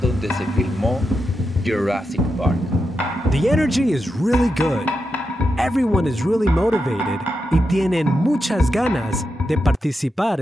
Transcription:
0.03 taiko, taiko low-mid, taiko high
0.30 taiko rim, taiko high
0.47 taiko high
0.58 taiko low-mid, taiko high
0.84 taiko low-mid, taiko high
1.01 taiko low-mid, taiko high
1.11 taiko, taiko low-mid, taiko high
1.28 taiko low-mid
1.39 taiko low-mid, taiko high
1.56 taiko low-mid
1.66 taiko high
1.92 taiko high
2.09 taiko high
2.18 taiko, taiko low-mid, taiko mid, taiko high
2.45 taiko low-mid, taiko mid, taiko high
2.62 taiko high
2.72 taiko low-mid, taiko mid, taiko high
2.99 taiko rim, taiko high
3.16 taiko high
3.26 taiko, taiko low-mid, taiko mid, taiko high
3.52 taiko low-mid, taiko mid, taiko high
3.70 taiko high
3.80 taiko high
4.07 taiko high
4.32 taiko rim, taiko, taiko high, high woodblock
4.58 taiko rim, taiko high, high woodblock
4.75 taiko high, high woodblock
4.86 taiko rim, taiko high, high woodblock
5.13 taiko rim, taiko high, high woodblock
5.28 taiko high, high woodblock
5.40 taiko, taiko low-mid, taiko high, high woodblock
5.66 taiko high, high woodblock
5.83 high woodblock
5.92 taiko low-mid, taiko high, high woodblock
6.19 taiko high, high woodblock
6.36 taiko high
6.46 taiko rim, taiko, taiko high, high woodblock
6.73 taiko rim, taiko high, high woodblock
6.89 taiko high, high woodblock
7.00 taiko rim, taiko high, high woodblock
7.26 taiko rim, taiko high, high woodblock
7.43 taiko high, high woodblock
7.53 taiko, taiko mid, taiko high, high woodblock
7.80 taiko high, high woodblock
7.96 high woodblock
8.06 taiko mid, taiko high, high woodblock
8.34 taiko high, high woodblock
8.50 taiko high, high woodblock
8.60 taiko, taiko low-mid, taiko high, high woodblock
8.86 taiko rim, taiko high, high woodblock
9.03 taiko high, high woodblock
9.13 taiko low-mid, taiko high, high woodblock
9.40 taiko low-mid, taiko high, high woodblock
9.55 taiko low-mid, taiko high, high woodblock
9.66 taiko, taiko low-mid, taiko high, high woodblock

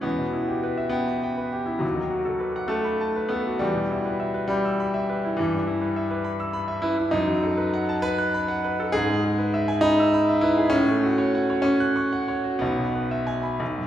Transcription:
0.01 E2 B3
0.18 B2
0.33 E4
0.48 G4
0.63 B4
0.78 E5
0.89 B3 G5
1.08 B5
1.23 G5
1.37 B4
1.53 G4
1.66 E4
1.79 D#2 F#3
1.95 D#3
2.10 F#4
2.25 A4
2.40 B4
2.56 F#5
2.68 A3 A5
2.85 B5
3.01 A5
3.16 B4
3.29 B3 A4
3.47 F#4
3.59 E2 G3
3.75 B2
3.91 E4
4.06 B4
4.20 E5
4.34 B4
4.48 G3 B5
4.65 E6
4.80 B5
4.94 E5
5.09 B4
5.25 E4
5.37 G2 E3
5.54 G3
5.67 E4
5.81 B4
5.96 E5
6.11 B4
6.24 B5
6.40 E6
6.53 B5
6.68 E5
6.82 E4 B4
6.97 E4
7.11 F#2 D#4
7.27 F#3
7.43 A4
7.58 B4
7.74 F#5
7.89 A5
8.02 B4 B5
8.19 F#6
8.34 B5
8.48 F#5
8.64 B4
8.80 A4
8.92 G#2 G#4
9.10 G#3
9.24 G#4
9.38 B4
9.54 E5
9.68 G#5
9.81 D#4 B5
9.99 E6
10.14 B5
10.29 E5
10.41 E4 B4
10.58 G#4
10.70 A2 C#4
10.88 A3
11.03 F#4
11.18 C#5
11.35 F#5
11.50 C#5
11.62 C#4 C#6
11.80 F#6
11.96 C#6
12.13 F#5
12.28 C#5
12.44 F#4
12.59 B1 B3
12.78 B2
12.95 B4
13.11 E5
13.27 G#5
13.43 B5
13.60 B1
13.78 F#2

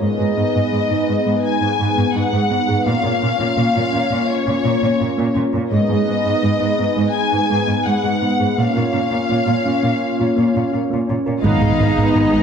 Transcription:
0.01 G#2 G#3 B3 D#4 G#4 B4 D#5
0.19 G#2 G#4
0.37 G#2 B3
0.55 G#2 B3
0.72 G#2 G#3
0.90 G#2 D#4
1.08 G#2 B3
1.26 G#2 G#3
1.45 G#5
1.62 G#2 D#4
1.79 G#2 G#3
1.97 G#2 B3
2.15 G#2 D#4 F#5
2.33 G#2 G#3
2.51 G#2 B3
2.68 G#2 G#4
2.86 A#2 A#3 C#4 F4 C#5 F5
3.04 A#2 A#4
3.22 A#2 C#4
3.40 A#2 C#4
3.57 A#2 A#3
3.75 A#2 F4
3.93 A#2 C#4
4.11 A#2 A#3
4.29 C#5
4.46 A#2 F4
4.64 A#2 A#3
4.82 A#2 C#4
5.00 A#2 F4
5.18 A#2 A#3
5.35 A#2 C#4
5.54 A#2 A#4
5.71 G#2 G#3 B3 D#4 G#4 B4 D#5
5.90 G#2 G#4
6.08 G#2 B3
6.26 G#2 B3
6.43 G#2 G#3
6.60 G#2 D#4
6.79 G#2 B3
6.97 G#2 G#3
7.15 G#5
7.32 G#2 D#4
7.50 G#2 G#3
7.68 G#2 B3
7.86 G#2 D#4 F#5
8.04 G#2 G#3
8.21 G#2 B3
8.40 G#2 G#4
8.57 A#2 A#3 C#4 F4 C#5 F5
8.76 A#2 A#4
8.93 A#2 C#4
9.11 A#2 C#4
9.29 A#2 A#3
9.47 A#2 F4
9.66 A#2 C#4
9.83 A#2 A#3
10.19 A#2 F4
10.36 A#2 A#3
10.54 A#2 C#4
10.72 A#2 F4
10.90 A#2 A#3
11.08 A#2 C#4
11.26 A#2 A#4
11.43 G#1 G#2 D#3 G#3 B3 D#4 G#4 B4 D#5 F5, impact
11.62 G#1 G#2 G#3 G#4
11.79 G#1 G#2 D#3 B3
11.97 G#1 G#2 G#3 B3
12.15 G#1 G#2 G#3 B3 D#5
12.33 G#1 G#3

